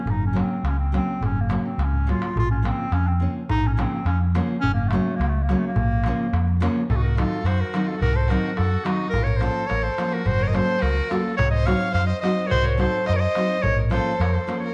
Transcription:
Already playing: clarinet C#4
0.05 fingered electric bass F#1, darbuka dum
0.11 clarinet D#4
0.23 clarinet C#4, darbuka tek
0.33 nylon-string guitar C#3 F#3 A#3 C#4, darbuka tek
0.40 clarinet C4
0.63 fingered electric bass C#2, clarinet C#4, darbuka tek
0.79 clarinet C4, darbuka tek
0.92 nylon-string guitar C#3 F#3 A#3 C#4, clarinet C4, darbuka tek
1.21 fingered electric bass F#1, darbuka dum
1.25 clarinet C#4
1.36 darbuka tek
1.41 clarinet A#3
1.49 nylon-string guitar C#3 F#3 A#3 C#4, darbuka tek
1.66 clarinet C4, darbuka tek
1.78 fingered electric bass C#2, darbuka tek
1.84 clarinet C#4
1.93 darbuka dum
2.07 nylon-string guitar C#3 F#3 A#3 C#4, clarinet F4, darbuka tek
2.22 darbuka tek
2.36 fingered electric bass A#1, clarinet F4, darbuka dum
2.51 clarinet C#4, darbuka tek
2.63 nylon-string guitar C#3 F3 A#3 C#4, clarinet C4, darbuka tek
2.92 fingered electric bass F2, clarinet C#4, darbuka tek
3.07 clarinet C4, darbuka tek
3.20 nylon-string guitar C#3 F3 A#3 C#4
3.49 fingered electric bass A#1, clarinet D#4, darbuka dum
3.65 clarinet C#4, darbuka tek
3.74 nylon-string guitar C#3 F3, clarinet C#4
3.79 nylon-string guitar A#3 C#4, clarinet C4, darbuka tek
4.05 fingered electric bass F2, clarinet C#4, darbuka tek
4.21 darbuka tek
4.35 nylon-string guitar C#3 F3 A#3 C#4, darbuka tek
4.61 fingered electric bass F#1, clarinet C#4, darbuka dum
4.74 clarinet A#3, darbuka tek
4.88 clarinet A3, darbuka tek
4.92 nylon-string guitar C#3 F#3 A#3 C#4
5.16 fingered electric bass C#2, clarinet A#3
5.21 darbuka tek
5.29 clarinet A3
5.35 darbuka tek
5.43 clarinet A#3
5.49 nylon-string guitar C#3 F#3 A#3 C#4, darbuka tek
5.58 clarinet A3
5.67 clarinet A#3
5.76 fingered electric bass A#1, darbuka dum
5.92 darbuka tek
6.04 nylon-string guitar C#3 F3 A#3 C#4, darbuka tek
6.33 fingered electric bass F2, darbuka tek
6.48 darbuka tek
6.60 nylon-string guitar C#3 F3 A#3 C#4, darbuka tek
6.76 darbuka tek
6.89 fingered electric bass C2, violin D#4 F4, clarinet A4, darbuka dum
6.94 violin D#4, clarinet F#4
7.03 violin F#4, clarinet A#4
7.16 nylon-string guitar D#3 F#3 C4 D#4, violin F4, clarinet A4, darbuka tek
7.33 darbuka tek
7.44 fingered electric bass F#2, violin F#4, clarinet C5, darbuka tek
7.58 violin F#4, clarinet A#4
7.74 nylon-string guitar D#3 F#3 C4 D#4, darbuka tek
7.86 violin F4, clarinet A4, darbuka tek
7.99 fingered electric bass C2, violin F#4, clarinet A#4, darbuka dum
8.13 violin A4, clarinet C5
8.28 nylon-string guitar D#3 F#3 C4 D#4, violin F#4, clarinet A#4, darbuka tek
8.45 darbuka tek
8.56 fingered electric bass F#2, violin F#4, clarinet A4, darbuka tek
8.85 nylon-string guitar D#3 F#3 C4 D#4, violin D#4, clarinet F#4, darbuka tek
8.99 darbuka tek
9.10 fingered electric bass A#1, violin F4, clarinet A#4
9.14 darbuka dum
9.23 violin A#4, clarinet C#5
9.37 nylon-string guitar F3, clarinet C5
9.41 nylon-string guitar A#3 C#4 F4, violin A4, darbuka tek
9.55 darbuka tek
9.67 fingered electric bass A1, violin A#4, clarinet C#5, darbuka tek
9.82 violin A4, clarinet C5
9.98 nylon-string guitar F3 A#3 C#4 F4, darbuka tek
10.12 violin F#4, clarinet A#4, darbuka tek
10.25 fingered electric bass F#1, violin F#4, clarinet C5, darbuka dum
10.40 violin A#4, clarinet C#5, darbuka tek
10.45 violin A#4 C5, clarinet D#5
10.53 nylon-string guitar F#3 A#3 C#4 F#4, violin A4, clarinet C5, darbuka tek
10.70 darbuka tek
10.82 fingered electric bass C#2, violin F#4, clarinet A#4, darbuka tek
10.97 darbuka tek
11.09 nylon-string guitar F#3 A#3 C#4 F#4, violin F4, clarinet A4, darbuka tek
11.36 fingered electric bass C2, violin F#4, clarinet C#5, darbuka dum
11.51 violin C5, clarinet D#5
11.65 nylon-string guitar F#3 C4 D#4 F#4, violin C#5, clarinet F5, darbuka tek
11.81 darbuka tek
11.93 fingered electric bass F#2, violin C5, clarinet F5, darbuka tek
12.06 violin C5, clarinet D#5
12.21 nylon-string guitar F#3 C4 D#4, violin C5, clarinet D#5, darbuka tek
12.25 nylon-string guitar F#4
12.45 violin F#4 A#4, clarinet C#5
12.51 fingered electric bass C2, clarinet C5, darbuka dum
12.63 violin A#4, clarinet C#5
12.77 nylon-string guitar F#3 C4 D#4 F#4, violin A4, clarinet C5, darbuka tek
12.95 darbuka tek
13.06 fingered electric bass F#2, violin C5, clarinet D#5, darbuka tek
13.13 violin A#4, clarinet C#5
13.19 violin C5, clarinet D#5
13.35 nylon-string guitar F#3 C4 D#4 F#4, darbuka tek
13.50 darbuka tek
13.62 fingered electric bass A#1, violin A#4, clarinet C#5, darbuka dum
13.90 nylon-string guitar F3 A#3 C#4 F4, violin A4, clarinet C5, darbuka tek
14.08 darbuka tek
14.20 fingered electric bass F2, violin A#4, clarinet C#5, darbuka tek
14.34 violin A4, clarinet C5
14.47 nylon-string guitar F3 A#3 C#4 F4, darbuka tek
14.60 clarinet C#5
14.64 violin A#4

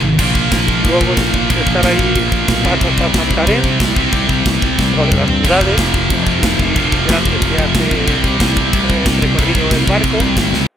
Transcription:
0.02 fingered electric bass G#1, distorted electric guitar G#2 D#3, high tom
0.18 fingered electric bass A#1, distorted electric guitar A#2 F3 A#3, kick, crash
0.35 kick
0.52 fingered electric bass A#1, kick, snare, crash
0.68 kick
0.85 fingered electric bass A#2, kick, crash
1.01 kick
1.17 fingered electric bass A#1, kick, snare, crash
1.34 fingered electric bass A#1, kick
1.49 fingered electric bass A#1, distorted electric guitar A#2 F3 A#3, kick, crash
1.67 fingered electric bass A#1, kick
1.83 fingered electric bass A#1, kick, snare, crash
1.99 fingered electric bass A#1, kick
2.15 fingered electric bass A#1, kick, crash
2.32 fingered electric bass A#1, kick
2.48 fingered electric bass B1, kick, snare, crash
2.64 fingered electric bass C2, distorted electric guitar C3 G3 C4, kick
2.81 fingered electric bass C2, kick, crash
2.98 kick
3.14 fingered electric bass C2, kick, snare, crash
3.31 kick
3.47 fingered electric bass C3, kick, crash
3.64 kick
3.80 fingered electric bass C2, kick, snare, crash
3.95 fingered electric bass C2, distorted electric guitar C3 G3 C4, kick
4.12 fingered electric bass C2, kick, crash
4.29 fingered electric bass C2, kick
4.46 fingered electric bass C2, kick, snare, crash
4.62 fingered electric bass C2, kick
4.79 fingered electric bass C2, kick, snare
4.96 fingered electric bass C2
5.12 fingered electric bass G2, kick, mid tom
5.28 fingered electric bass G2, floor tom
5.43 fingered electric bass F1, distorted electric guitar F2 C3 F3, kick, crash
5.61 kick
5.78 fingered electric bass F1, kick, snare, crash
5.94 kick
6.10 fingered electric bass F2, kick, crash
6.27 kick
6.43 fingered electric bass F1, kick, snare, crash
6.59 fingered electric bass F1, kick
6.75 fingered electric bass F1, distorted electric guitar F2 C3 F3, kick, crash
6.92 fingered electric bass F1, kick
7.09 fingered electric bass F1, kick, snare, crash
7.26 fingered electric bass F1, kick
7.42 fingered electric bass F1, kick, crash
7.58 fingered electric bass F1, kick
7.75 fingered electric bass C2, kick, snare, crash
7.91 fingered electric bass A#1, kick
8.06 fingered electric bass C2, distorted electric guitar C3 G3 C4, kick, crash
8.24 kick
8.40 fingered electric bass C2, kick, snare, crash
8.57 kick
8.73 fingered electric bass C2, kick, crash
8.90 kick
9.06 fingered electric bass C2, kick, snare, crash
9.22 fingered electric bass C2, kick
9.37 fingered electric bass C2, distorted electric guitar C3 G3 C4, kick, crash
9.55 fingered electric bass C2, kick
9.71 fingered electric bass C2, kick, snare, crash
9.87 fingered electric bass C2, kick
10.04 fingered electric bass C2, kick, crash
10.20 fingered electric bass C2, kick
10.36 fingered electric bass G1, kick, snare, crash
10.53 fingered electric bass C#2, snare

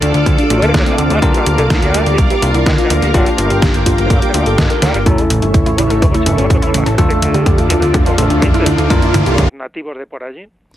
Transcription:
Already playing: tine electric piano A3 D4 F4 A4, string machine A4 D5 F5 D6
0.02 analog synth bass D2, analog synth lead D4, closed hi-hat
0.14 analog synth bass D2, closed hi-hat
0.26 analog synth bass D2, kick, closed hi-hat
0.38 analog synth lead D4, closed hi-hat
0.50 analog synth bass A1, tine electric piano A3 D4 F4 A4, closed hi-hat
0.62 analog synth bass D2, analog synth lead A#3, closed hi-hat
0.74 analog synth bass D2, kick, snare, closed hi-hat
0.86 analog synth lead C4, closed hi-hat
0.98 analog synth bass D2, closed hi-hat
1.10 analog synth bass D2, closed hi-hat
1.22 analog synth bass D2, tine electric piano A#3 D4 F4 A#4, analog synth lead G4, string machine A#4 D5 D6, kick, closed hi-hat
1.34 closed hi-hat
1.46 analog synth bass D2, closed hi-hat
1.58 analog synth bass C2, analog synth lead A4, closed hi-hat
1.70 analog synth bass D2, kick, snare, closed hi-hat
1.82 analog synth bass D2, closed hi-hat
1.94 analog synth bass D2, analog synth lead G4, closed hi-hat
2.06 analog synth bass D2, closed hi-hat
2.18 analog synth bass C2, kick, closed hi-hat
2.30 analog synth lead G4, closed hi-hat
2.42 analog synth bass C2, tine electric piano A#3 D4 F4 A#4, closed hi-hat
2.54 analog synth bass C2, analog synth lead E4, closed hi-hat
2.66 analog synth bass D2, kick, snare, closed hi-hat
2.78 analog synth lead F4, closed hi-hat
2.90 analog synth bass D2, closed hi-hat
3.02 analog synth bass D2, closed hi-hat
3.14 analog synth bass G1, tine electric piano A#3 D4 F4 G4, analog synth lead F4, string machine G5 D6, kick, closed hi-hat
3.26 closed hi-hat
3.38 analog synth bass G1, closed hi-hat
3.50 analog synth bass G1, analog synth lead G4, closed hi-hat
3.62 analog synth bass G1, kick, snare, closed hi-hat
3.74 analog synth bass G1, closed hi-hat
3.86 analog synth bass G1, analog synth lead F4, kick, closed hi-hat
3.98 analog synth bass G1, closed hi-hat
4.10 analog synth bass G1, kick, closed hi-hat
4.22 analog synth lead G4, closed hi-hat
4.34 analog synth bass D2, tine electric piano A#3 D4 F4 G4, closed hi-hat
4.46 analog synth bass G1, analog synth lead A4, closed hi-hat
4.58 analog synth bass G1, kick, snare, closed hi-hat
4.70 analog synth lead A#4, closed hi-hat
4.82 analog synth bass D2, snare, closed hi-hat
4.94 analog synth bass G1, closed hi-hat
5.06 analog synth bass A1, synth arpeggio sound C#3, tine electric piano A3 C#4 E4 A4, analog synth lead E4, string machine A4 C#5 E5 C#6, kick, closed hi-hat, mid tom, riser
5.18 synth arpeggio sound A3, closed hi-hat
5.30 analog synth bass A1, synth arpeggio sound C#3, closed hi-hat
5.42 analog synth bass G1, synth arpeggio sound C#4, analog synth lead E4, closed hi-hat
5.54 analog synth bass A1, synth arpeggio sound C#3, kick, closed hi-hat, mid tom
5.66 analog synth bass A1, synth arpeggio sound E4, closed hi-hat
5.78 analog synth bass A1, synth arpeggio sound C#3, analog synth lead E4, closed hi-hat
5.90 analog synth bass A1, synth arpeggio sound A4, closed hi-hat
6.02 analog synth bass G1, synth arpeggio sound C#3, kick, closed hi-hat, mid tom
6.14 synth arpeggio sound A3, analog synth lead E4, closed hi-hat
6.26 analog synth bass G1, synth arpeggio sound C#3, tine electric piano A3 C#4 E4 A4, closed hi-hat
6.38 analog synth bass G1, synth arpeggio sound C#4, analog synth lead C#4, closed hi-hat
6.50 analog synth bass A1, synth arpeggio sound C#3, kick, closed hi-hat, mid tom
6.62 analog synth lead C#4, synth arpeggio sound E4, closed hi-hat
6.74 analog synth bass A1, synth arpeggio sound C#3, closed hi-hat
6.86 analog synth bass A1, synth arpeggio sound A4, closed hi-hat
6.98 analog synth bass D2, synth arpeggio sound D3, tine electric piano A3 D4 F4 A4, analog synth lead F4, string machine D5 F5 D6, kick, closed hi-hat, mid tom
7.10 synth arpeggio sound A3, closed hi-hat
7.22 analog synth bass D2, synth arpeggio sound D3, closed hi-hat
7.34 analog synth bass D2, synth arpeggio sound D4, analog synth lead G4, closed hi-hat
7.46 analog synth bass D2, synth arpeggio sound D3, kick, closed hi-hat, mid tom
7.58 analog synth bass D2, synth arpeggio sound F4, closed hi-hat
7.70 analog synth bass D2, synth arpeggio sound D3, analog synth lead F4, closed hi-hat
7.82 analog synth bass D2, synth arpeggio sound A4, closed hi-hat
7.94 analog synth bass D2, synth arpeggio sound D3, kick, closed hi-hat, mid tom
8.06 synth arpeggio sound A3, analog synth lead F4, closed hi-hat
8.18 analog synth bass A1, synth arpeggio sound D3, tine electric piano A3 D4 F4 A4, closed hi-hat
8.30 analog synth bass D2, analog synth lead D4, synth arpeggio sound D4, closed hi-hat
8.42 analog synth bass D2, synth arpeggio sound D3, kick, closed hi-hat, mid tom
8.54 analog synth lead E4, synth arpeggio sound F4, closed hi-hat
8.66 analog synth bass D2, synth arpeggio sound D3, closed hi-hat
8.78 analog synth bass D2, synth arpeggio sound A4, closed hi-hat
8.90 analog synth bass D2, synth arpeggio sound D3, tine electric piano A#3 D4 F4 A#4, analog synth lead F4, string machine A#4, kick, closed hi-hat, mid tom
9.02 synth arpeggio sound A#3, closed hi-hat
9.14 analog synth bass D2, synth arpeggio sound D3, closed hi-hat, mid tom
9.26 analog synth bass C2, synth arpeggio sound D4, analog synth lead G4, closed hi-hat
9.38 analog synth bass D2, synth arpeggio sound D3, kick, closed hi-hat, mid tom

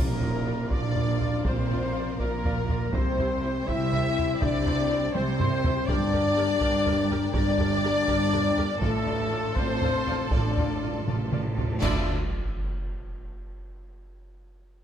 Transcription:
Already playing: cello section A#2, french horn section A#3, string section F4 A#4 D5 F5, violin section A#4, trumpet section A#4, flute section A#4, impact
0.00 double bass section A#1
0.21 viola section F4 D5, taiko low
0.46 viola section F4 D5
0.71 double bass section A#1, cello section A#2, french horn section D4, viola section F4 D5, violin section D5, trumpet section D5, flute section D5, taiko
0.95 viola section F4 D5, taiko low
1.20 viola section F4 D5, taiko low
1.44 double bass section A#1, cello section A#2, french horn section C4, viola section F4 D5, violin section C5, flute section C5, trumpet section C5, taiko
1.70 viola section F4 D5, taiko low
1.95 viola section F4 D5
2.19 double bass section A#1, cello section A#2, french horn section A#3, viola section F4 D5, violin section A#4, trumpet section A#4, flute section A#4, taiko
2.44 viola section F4 D5, taiko low
2.69 viola section F4 D5, taiko low
2.93 double bass section C2, cello section C3, french horn section C4, viola section E4 C5, string section E4 G4 C5 G5, violin section C5, trumpet section C5, flute section C5, taiko
3.19 viola section E4 C5, taiko low
3.43 viola section E4 C5
3.66 double bass section C2, cello section C3, viola section E4 C5, french horn section E4, violin section E5, trumpet section E5, flute section E5, taiko
3.92 viola section E4 C5, taiko low
4.17 viola section E4 C5, taiko low
4.40 double bass section C2, cello section C3, french horn section D4, viola section E4 C5, violin section D5, trumpet section D5, flute section D5, taiko
4.66 viola section E4 C5, taiko low
4.90 viola section E4 C5
5.13 double bass section C2, cello section C3, french horn section C4, viola section E4 C5, trumpet section C5, violin section C5, flute section C5, taiko high
5.39 viola section E4 C5, taiko low-mid
5.64 viola section E4 C5, taiko low
5.87 double bass section G1, cello section G2, french horn section D4, string section D4 A#4, viola section G4 A#4, trumpet section D5, violin section D5, flute section D5, taiko
6.12 viola section G4 A#4, taiko low
6.36 viola section G4 A#4
6.60 double bass section G1, cello section G2, viola section G4 A#4, taiko
6.85 viola section G4 A#4, taiko low
7.10 viola section G4 A#4, taiko low
7.34 double bass section G1, cello section G2, french horn section D4, viola section G4 A#4, flute section D5, trumpet section D5, violin section D5, taiko
7.58 viola section G4 A#4, taiko low
7.83 viola section G4 A#4
8.07 double bass section G1, cello section G2, viola section G4 A#4, taiko
8.32 viola section G4 A#4, taiko low
8.57 viola section G4 A#4, taiko low
8.81 double bass section A1, cello section A2, french horn section A3, viola section F4 D5, string section F4 A4 A5, violin section A4, trumpet section A4, flute section A4, taiko
8.98 timpani A2
9.06 viola section F4 D5, taiko low
9.27 timpani A2
9.31 timpani A2, viola section F4 D5
9.42 timpani A2
9.49 timpani A2
9.55 double bass section A1, timpani A2, cello section A2, french horn section C4, viola section F4 D5, flute section C5, trumpet section C5, violin section C5, taiko
9.65 timpani A2
9.72 timpani A2
9.81 timpani A2, viola section F4 D5, taiko low
9.89 timpani A2
9.96 timpani A2
10.04 timpani A2, viola section F4 D5, taiko low
10.11 timpani A2
10.19 timpani A2
10.27 timpani A2
10.31 double bass section A1, cello section A2, timpani A2, french horn section D4, viola section F4 D5, violin section D5, trumpet section D5, flute section D5, taiko
10.42 timpani A2
10.50 timpani A2
10.57 timpani A2, viola section F4 D5, taiko low
10.65 timpani A2
10.72 timpani A2
10.81 timpani A2, viola section F4 D5
10.88 timpani A2
10.94 timpani A2
11.02 timpani A2
11.07 double bass section A1, cello section A2, timpani A2, viola section F4 D5, taiko mid
11.17 timpani A2
11.25 timpani A2
11.32 timpani A2, viola section F4 D5, taiko mid
11.40 timpani A2
11.48 timpani A2
11.55 timpani A2, viola section F4 D5, taiko low
11.63 timpani A2
11.71 timpani A2
11.81 double bass section D2, timpani D3, cello section D3, french horn section D4, string section E4 F4 A4 A5, viola section F4 E5, violin section D5, trumpet section D5, flute section D5, concert bass drum, taiko, crash, sub drop

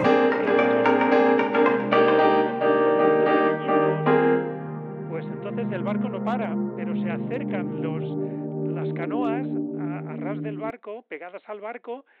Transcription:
Already playing: ambient pad A#3
0.04 ambient pad C3 G#3 D4, grand piano A#3 C4 D4 G#4
0.32 clean electric guitar D4 A#4
0.46 grand piano A#3 C4 D4 G#4, clean electric guitar C4 G#4
0.59 clean electric guitar F4 D5
0.84 grand piano A#3 C4 D4 G#4, clean electric guitar D4 A#4
1.01 clean electric guitar D4 A#4
1.11 grand piano A#3 C4 D4 G#4, clean electric guitar C4 G#4
1.39 clean electric guitar D4 A#4
1.54 grand piano A#3 C4 D4 G#4, clean electric guitar D4 A#4
1.66 clean electric guitar F4 C5
1.92 ambient pad D#3 G3 G4, grand piano A#3 D4 D#4 G4, clean electric guitar G4 D5
2.08 clean electric guitar D#4 C5
2.18 grand piano A#3 D4 D#4 G4
2.61 grand piano A#3 D4 D#4 G4
2.99 grand piano A#3 D4 D#4 G4
3.26 grand piano A#3 D4 D#4 G4
3.68 grand piano A#3 D4 D#4 G4
4.06 ambient pad C3 G#3 A#3 F4, grand piano A#3 C4 F4 G#4
6.47 ambient pad D#3 A#3 D4 G4

